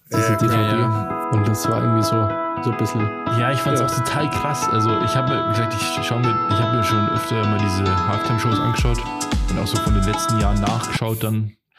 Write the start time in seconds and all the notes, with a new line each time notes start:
0.13 E4
0.40 E4
0.67 B4
0.94 B3
1.10 G#4
1.37 G#4
1.64 E4
1.75 E4
2.03 E4
2.30 B4
2.56 B3
2.72 G#4
2.99 G#4
3.26 E4
3.38 E4
3.65 E4
3.92 B4
4.19 B3
4.35 G#4
4.62 A4
4.89 E4
5.00 E4
5.27 E4
5.54 B4
5.81 B3
5.97 G#4
6.24 A4
6.50 E4
6.62 E4
6.89 E4
7.16 B4
7.43 B3
7.59 G#4
7.86 A4
7.97 G#4
8.13 E4
8.24 A4
8.51 D4
8.78 B4, kick, shaker
8.94 shaker
9.05 B3
9.21 G#4, shaker
9.32 kick, snare, low woodblock, shaker
9.48 G#4, shaker
9.75 E4, shaker
9.87 E4, kick, shaker
10.03 shaker
10.13 E4, low woodblock
10.29 shaker
10.40 B4, kick, shaker
10.56 shaker
10.67 B3, snare
10.83 G#4, shaker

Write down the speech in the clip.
Diese Ja, klar. DVD. Und das war irgendwie so, so ein bisschen. Ja, ich fand's Ja. auch total krass. Also ich habe mir, wie gesagt, ich schaue mir, ich habe mir schon öfter mal diese Halftime-Shows angeschaut und auch so von den letzten Jahren nachgeschaut dann.